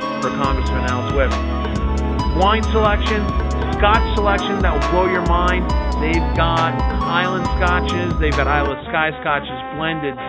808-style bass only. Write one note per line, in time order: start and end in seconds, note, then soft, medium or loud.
0.44 0.89 C#2 loud
0.88 1.09 G#2 loud
1.10 1.73 C#2 loud
1.76 2.18 C#2 loud
2.19 2.61 C#2 loud
2.63 2.84 C#2 loud
2.85 3.27 C#2 loud
3.29 3.71 C#2 loud
3.73 3.94 C#2 loud
3.95 4.37 B1 loud
4.60 5.02 B1 loud
5.26 5.68 B1 loud
5.70 6.12 B1 loud
6.14 6.35 B1 loud
6.36 6.78 B2 loud
6.79 7.00 B1 loud
7.45 7.90 C#2 loud
7.89 8.09 G#2 loud
8.11 8.72 C#2 loud